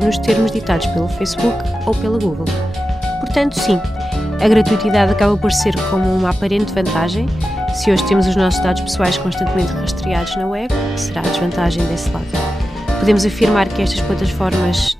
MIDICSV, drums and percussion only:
0, 0, Header, 1, 2, 480
1, 0, Start_track
1, 0, Tempo, 547445
1, 1694, Time_signature, 4, 2, 24, 8
1, 13049, End_track
2, 0, Start_track
2, 0, Title_t, "Drums"
2, 9, Note_on_c, 9, 42, 69
2, 97, Note_off_c, 9, 42, 0
2, 243, Note_on_c, 9, 54, 101
2, 246, Note_on_c, 9, 42, 81
2, 249, Note_on_c, 9, 38, 110
2, 330, Note_off_c, 9, 54, 0
2, 334, Note_off_c, 9, 42, 0
2, 336, Note_off_c, 9, 38, 0
2, 485, Note_on_c, 9, 42, 69
2, 573, Note_off_c, 9, 42, 0
2, 615, Note_on_c, 9, 36, 96
2, 621, Note_on_c, 9, 38, 33
2, 702, Note_off_c, 9, 36, 0
2, 708, Note_off_c, 9, 38, 0
2, 716, Note_on_c, 9, 54, 79
2, 737, Note_on_c, 9, 36, 81
2, 741, Note_on_c, 9, 42, 87
2, 804, Note_off_c, 9, 54, 0
2, 825, Note_off_c, 9, 36, 0
2, 828, Note_off_c, 9, 42, 0
2, 970, Note_on_c, 9, 36, 82
2, 980, Note_on_c, 9, 42, 73
2, 1058, Note_off_c, 9, 36, 0
2, 1068, Note_off_c, 9, 42, 0
2, 1211, Note_on_c, 9, 54, 94
2, 1217, Note_on_c, 9, 38, 85
2, 1219, Note_on_c, 9, 42, 84
2, 1299, Note_off_c, 9, 54, 0
2, 1305, Note_off_c, 9, 38, 0
2, 1306, Note_off_c, 9, 42, 0
2, 1446, Note_on_c, 9, 36, 90
2, 1457, Note_on_c, 9, 42, 78
2, 1534, Note_off_c, 9, 36, 0
2, 1545, Note_off_c, 9, 42, 0
2, 1577, Note_on_c, 9, 38, 35
2, 1665, Note_off_c, 9, 38, 0
2, 1689, Note_on_c, 9, 54, 77
2, 1692, Note_on_c, 9, 36, 103
2, 1693, Note_on_c, 9, 42, 93
2, 1776, Note_off_c, 9, 54, 0
2, 1780, Note_off_c, 9, 36, 0
2, 1781, Note_off_c, 9, 42, 0
2, 1933, Note_on_c, 9, 42, 69
2, 2020, Note_off_c, 9, 42, 0
2, 2161, Note_on_c, 9, 54, 101
2, 2165, Note_on_c, 9, 42, 82
2, 2167, Note_on_c, 9, 38, 104
2, 2248, Note_off_c, 9, 54, 0
2, 2252, Note_off_c, 9, 42, 0
2, 2255, Note_off_c, 9, 38, 0
2, 2404, Note_on_c, 9, 42, 75
2, 2492, Note_off_c, 9, 42, 0
2, 2536, Note_on_c, 9, 36, 86
2, 2536, Note_on_c, 9, 38, 33
2, 2623, Note_off_c, 9, 38, 0
2, 2624, Note_off_c, 9, 36, 0
2, 2646, Note_on_c, 9, 54, 73
2, 2656, Note_on_c, 9, 42, 95
2, 2659, Note_on_c, 9, 36, 85
2, 2734, Note_off_c, 9, 54, 0
2, 2744, Note_off_c, 9, 42, 0
2, 2747, Note_off_c, 9, 36, 0
2, 2892, Note_on_c, 9, 36, 84
2, 2897, Note_on_c, 9, 42, 82
2, 2979, Note_off_c, 9, 36, 0
2, 2984, Note_off_c, 9, 42, 0
2, 3129, Note_on_c, 9, 38, 93
2, 3130, Note_on_c, 9, 42, 85
2, 3134, Note_on_c, 9, 54, 102
2, 3216, Note_off_c, 9, 38, 0
2, 3218, Note_off_c, 9, 42, 0
2, 3222, Note_off_c, 9, 54, 0
2, 3370, Note_on_c, 9, 36, 91
2, 3375, Note_on_c, 9, 42, 78
2, 3458, Note_off_c, 9, 36, 0
2, 3463, Note_off_c, 9, 42, 0
2, 3497, Note_on_c, 9, 38, 33
2, 3585, Note_off_c, 9, 38, 0
2, 3611, Note_on_c, 9, 42, 87
2, 3611, Note_on_c, 9, 54, 79
2, 3616, Note_on_c, 9, 36, 95
2, 3698, Note_off_c, 9, 42, 0
2, 3699, Note_off_c, 9, 54, 0
2, 3704, Note_off_c, 9, 36, 0
2, 3851, Note_on_c, 9, 42, 67
2, 3938, Note_off_c, 9, 42, 0
2, 4079, Note_on_c, 9, 54, 98
2, 4087, Note_on_c, 9, 42, 75
2, 4090, Note_on_c, 9, 38, 99
2, 4167, Note_off_c, 9, 54, 0
2, 4175, Note_off_c, 9, 42, 0
2, 4178, Note_off_c, 9, 38, 0
2, 4330, Note_on_c, 9, 42, 72
2, 4418, Note_off_c, 9, 42, 0
2, 4458, Note_on_c, 9, 38, 34
2, 4459, Note_on_c, 9, 36, 95
2, 4546, Note_off_c, 9, 36, 0
2, 4546, Note_off_c, 9, 38, 0
2, 4563, Note_on_c, 9, 54, 80
2, 4579, Note_on_c, 9, 42, 95
2, 4581, Note_on_c, 9, 36, 90
2, 4650, Note_off_c, 9, 54, 0
2, 4667, Note_off_c, 9, 42, 0
2, 4669, Note_off_c, 9, 36, 0
2, 4814, Note_on_c, 9, 36, 90
2, 4817, Note_on_c, 9, 42, 81
2, 4901, Note_off_c, 9, 36, 0
2, 4905, Note_off_c, 9, 42, 0
2, 5052, Note_on_c, 9, 38, 85
2, 5054, Note_on_c, 9, 42, 90
2, 5055, Note_on_c, 9, 54, 107
2, 5140, Note_off_c, 9, 38, 0
2, 5142, Note_off_c, 9, 42, 0
2, 5143, Note_off_c, 9, 54, 0
2, 5291, Note_on_c, 9, 36, 86
2, 5299, Note_on_c, 9, 46, 59
2, 5379, Note_off_c, 9, 36, 0
2, 5387, Note_off_c, 9, 46, 0
2, 5420, Note_on_c, 9, 38, 34
2, 5507, Note_off_c, 9, 38, 0
2, 5535, Note_on_c, 9, 42, 88
2, 5537, Note_on_c, 9, 36, 102
2, 5537, Note_on_c, 9, 54, 75
2, 5623, Note_off_c, 9, 42, 0
2, 5624, Note_off_c, 9, 54, 0
2, 5625, Note_off_c, 9, 36, 0
2, 5782, Note_on_c, 9, 42, 73
2, 5869, Note_off_c, 9, 42, 0
2, 6008, Note_on_c, 9, 54, 98
2, 6019, Note_on_c, 9, 42, 82
2, 6022, Note_on_c, 9, 38, 103
2, 6095, Note_off_c, 9, 54, 0
2, 6107, Note_off_c, 9, 42, 0
2, 6109, Note_off_c, 9, 38, 0
2, 6257, Note_on_c, 9, 42, 70
2, 6344, Note_off_c, 9, 42, 0
2, 6383, Note_on_c, 9, 36, 96
2, 6385, Note_on_c, 9, 38, 34
2, 6470, Note_off_c, 9, 36, 0
2, 6473, Note_off_c, 9, 38, 0
2, 6492, Note_on_c, 9, 54, 80
2, 6505, Note_on_c, 9, 36, 82
2, 6505, Note_on_c, 9, 42, 93
2, 6580, Note_off_c, 9, 54, 0
2, 6592, Note_off_c, 9, 36, 0
2, 6593, Note_off_c, 9, 42, 0
2, 6736, Note_on_c, 9, 36, 93
2, 6743, Note_on_c, 9, 42, 80
2, 6824, Note_off_c, 9, 36, 0
2, 6831, Note_off_c, 9, 42, 0
2, 6977, Note_on_c, 9, 38, 90
2, 6979, Note_on_c, 9, 42, 82
2, 6985, Note_on_c, 9, 54, 99
2, 7065, Note_off_c, 9, 38, 0
2, 7067, Note_off_c, 9, 42, 0
2, 7073, Note_off_c, 9, 54, 0
2, 7215, Note_on_c, 9, 36, 91
2, 7225, Note_on_c, 9, 42, 78
2, 7303, Note_off_c, 9, 36, 0
2, 7313, Note_off_c, 9, 42, 0
2, 7341, Note_on_c, 9, 38, 35
2, 7429, Note_off_c, 9, 38, 0
2, 7460, Note_on_c, 9, 42, 85
2, 7462, Note_on_c, 9, 36, 103
2, 7463, Note_on_c, 9, 54, 81
2, 7547, Note_off_c, 9, 42, 0
2, 7549, Note_off_c, 9, 36, 0
2, 7550, Note_off_c, 9, 54, 0
2, 7701, Note_on_c, 9, 42, 73
2, 7789, Note_off_c, 9, 42, 0
2, 7931, Note_on_c, 9, 54, 98
2, 7939, Note_on_c, 9, 42, 79
2, 7942, Note_on_c, 9, 38, 108
2, 8019, Note_off_c, 9, 54, 0
2, 8027, Note_off_c, 9, 42, 0
2, 8029, Note_off_c, 9, 38, 0
2, 8176, Note_on_c, 9, 42, 72
2, 8263, Note_off_c, 9, 42, 0
2, 8304, Note_on_c, 9, 36, 99
2, 8310, Note_on_c, 9, 38, 35
2, 8392, Note_off_c, 9, 36, 0
2, 8398, Note_off_c, 9, 38, 0
2, 8405, Note_on_c, 9, 54, 84
2, 8425, Note_on_c, 9, 36, 91
2, 8427, Note_on_c, 9, 42, 99
2, 8493, Note_off_c, 9, 54, 0
2, 8513, Note_off_c, 9, 36, 0
2, 8514, Note_off_c, 9, 42, 0
2, 8658, Note_on_c, 9, 36, 92
2, 8662, Note_on_c, 9, 42, 82
2, 8745, Note_off_c, 9, 36, 0
2, 8750, Note_off_c, 9, 42, 0
2, 8900, Note_on_c, 9, 36, 103
2, 8903, Note_on_c, 9, 49, 87
2, 8988, Note_off_c, 9, 36, 0
2, 8990, Note_off_c, 9, 49, 0
2, 9378, Note_on_c, 9, 54, 74
2, 9380, Note_on_c, 9, 49, 89
2, 9381, Note_on_c, 9, 36, 107
2, 9466, Note_off_c, 9, 54, 0
2, 9468, Note_off_c, 9, 49, 0
2, 9469, Note_off_c, 9, 36, 0
2, 9621, Note_on_c, 9, 51, 60
2, 9708, Note_off_c, 9, 51, 0
2, 9854, Note_on_c, 9, 54, 98
2, 9860, Note_on_c, 9, 51, 73
2, 9862, Note_on_c, 9, 38, 113
2, 9941, Note_off_c, 9, 54, 0
2, 9948, Note_off_c, 9, 51, 0
2, 9950, Note_off_c, 9, 38, 0
2, 10095, Note_on_c, 9, 51, 67
2, 10183, Note_off_c, 9, 51, 0
2, 10223, Note_on_c, 9, 36, 97
2, 10224, Note_on_c, 9, 38, 33
2, 10311, Note_off_c, 9, 36, 0
2, 10312, Note_off_c, 9, 38, 0
2, 10330, Note_on_c, 9, 54, 86
2, 10344, Note_on_c, 9, 36, 87
2, 10345, Note_on_c, 9, 51, 82
2, 10418, Note_off_c, 9, 54, 0
2, 10432, Note_off_c, 9, 36, 0
2, 10433, Note_off_c, 9, 51, 0
2, 10576, Note_on_c, 9, 36, 98
2, 10582, Note_on_c, 9, 51, 66
2, 10663, Note_off_c, 9, 36, 0
2, 10669, Note_off_c, 9, 51, 0
2, 10815, Note_on_c, 9, 38, 92
2, 10817, Note_on_c, 9, 51, 75
2, 10824, Note_on_c, 9, 54, 112
2, 10903, Note_off_c, 9, 38, 0
2, 10905, Note_off_c, 9, 51, 0
2, 10912, Note_off_c, 9, 54, 0
2, 11051, Note_on_c, 9, 36, 100
2, 11058, Note_on_c, 9, 51, 64
2, 11139, Note_off_c, 9, 36, 0
2, 11146, Note_off_c, 9, 51, 0
2, 11181, Note_on_c, 9, 38, 37
2, 11269, Note_off_c, 9, 38, 0
2, 11292, Note_on_c, 9, 54, 83
2, 11297, Note_on_c, 9, 36, 108
2, 11298, Note_on_c, 9, 51, 76
2, 11379, Note_off_c, 9, 54, 0
2, 11385, Note_off_c, 9, 36, 0
2, 11386, Note_off_c, 9, 51, 0
2, 11541, Note_on_c, 9, 51, 61
2, 11629, Note_off_c, 9, 51, 0
2, 11763, Note_on_c, 9, 54, 99
2, 11777, Note_on_c, 9, 51, 72
2, 11779, Note_on_c, 9, 38, 104
2, 11851, Note_off_c, 9, 54, 0
2, 11865, Note_off_c, 9, 51, 0
2, 11867, Note_off_c, 9, 38, 0
2, 12013, Note_on_c, 9, 51, 64
2, 12100, Note_off_c, 9, 51, 0
2, 12137, Note_on_c, 9, 36, 103
2, 12225, Note_off_c, 9, 36, 0
2, 12234, Note_on_c, 9, 54, 80
2, 12258, Note_on_c, 9, 36, 87
2, 12259, Note_on_c, 9, 51, 77
2, 12322, Note_off_c, 9, 54, 0
2, 12346, Note_off_c, 9, 36, 0
2, 12347, Note_off_c, 9, 51, 0
2, 12487, Note_on_c, 9, 36, 99
2, 12493, Note_on_c, 9, 51, 71
2, 12575, Note_off_c, 9, 36, 0
2, 12581, Note_off_c, 9, 51, 0
2, 12731, Note_on_c, 9, 38, 96
2, 12731, Note_on_c, 9, 54, 105
2, 12733, Note_on_c, 9, 51, 72
2, 12819, Note_off_c, 9, 38, 0
2, 12819, Note_off_c, 9, 54, 0
2, 12821, Note_off_c, 9, 51, 0
2, 12961, Note_on_c, 9, 36, 91
2, 12969, Note_on_c, 9, 46, 63
2, 12969, Note_on_c, 9, 51, 70
2, 13049, Note_off_c, 9, 36, 0
2, 13049, Note_off_c, 9, 46, 0
2, 13049, Note_off_c, 9, 51, 0
2, 13049, End_track
0, 0, End_of_file